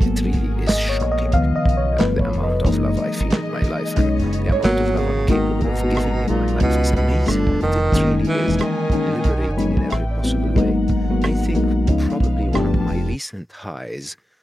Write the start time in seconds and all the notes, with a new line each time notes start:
Already playing: A4
0.01 G#1 F#3 G#3 A#3 B3 F#4 G#4 A#4, kick, closed hi-hat
0.33 kick, closed hi-hat
0.67 D#5, snare, clap, closed hi-hat
0.89 C#5
1.00 A#1, closed hi-hat
1.12 D#5
1.32 C#2 C#3 D#3 F3 B3 F4 D#5 F5, kick, closed hi-hat
1.56 D#5
1.65 B1, kick, closed hi-hat
1.77 C#5
1.98 G1 F3 G3 A3 B3 A4 B4, snare, clap, closed hi-hat
2.19 A1 C#5, kick
2.33 F1, closed hi-hat
2.43 D#5
2.65 F#1 E3 F#3 G#3 A#3 D#4 G#4 A#4 D#5, kick, closed hi-hat
2.97 closed hi-hat
3.20 G#1
3.30 snare, clap, closed hi-hat
3.62 kick, closed hi-hat
3.96 B1 G#3 B3 C#4 D#4 C#5, kick, closed hi-hat
4.19 F#1, closed hi-hat
4.33 closed hi-hat
4.49 C#5, kick
4.62 G#1 F#3 G#3 A#3 B3 F#4 G#4 A#4, snare, clap, closed hi-hat
4.86 F#4
4.97 C#3, closed hi-hat
5.28 G#1 D#3 G#3 A#3 B3 D#4 F#4 A#4 A#5, kick, closed hi-hat
5.61 B2, kick, closed hi-hat
5.82 G#3 A#3 B3 D#4 F#4
5.95 cross-stick, closed hi-hat
6.27 A#1 A#2 F#3 G#3 A#3 D#4 G#4, closed hi-hat
6.48 closed hi-hat
6.60 C#2 B2 G#3 B3 C#4 D#4 E4 F4 D#5 B5, kick, closed hi-hat
6.69 F4
6.93 B2, kick, closed hi-hat
7.26 G1 D3 G3 A3 B3 D4 F4 B4 A5, cross-stick, closed hi-hat
7.47 E1, kick
7.61 F1 D#3, closed hi-hat
7.92 F#1 D#3 G#3 A#3 C#4 D#4 A#4 D#5 G#5, kick, closed hi-hat
8.25 E3, closed hi-hat
8.46 E1 E3 G#3 A#3 C#4 D#4
8.59 D#3, cross-stick, closed hi-hat
8.90 D#3 G#3 A#3 C#4 D#4, kick, closed hi-hat
9.24 B1 D#4 C#5, kick, closed hi-hat
9.47 F#1
9.57 F#3 G#3 B3 C#4 D#4 B5, closed hi-hat
9.77 G#5, kick
9.90 A1 C3 B4 E5 G5, cross-stick, closed hi-hat
10.11 D5
10.23 G3 A3 B3 C4 E4, closed hi-hat
10.55 G#1 F#3 G#3 A#3 B3 D#4 A#4 F#5, kick, closed hi-hat
10.88 kick, closed hi-hat
11.09 F#3 G#3 A#3 B3 F#4
11.22 cross-stick, closed hi-hat
11.54 A#1 F#3 G#3 A#3 B3 D#4, closed hi-hat
11.87 C#2 F3 G#3 B3 C#4 D#4 B4 F5, kick, closed hi-hat
12.10 closed hi-hat
12.20 B1, kick, closed hi-hat
12.53 G1 F3 A3 B3 D4 F4 G4 A5, cross-stick, closed hi-hat
12.74 A1, kick
12.88 F1, open hi-hat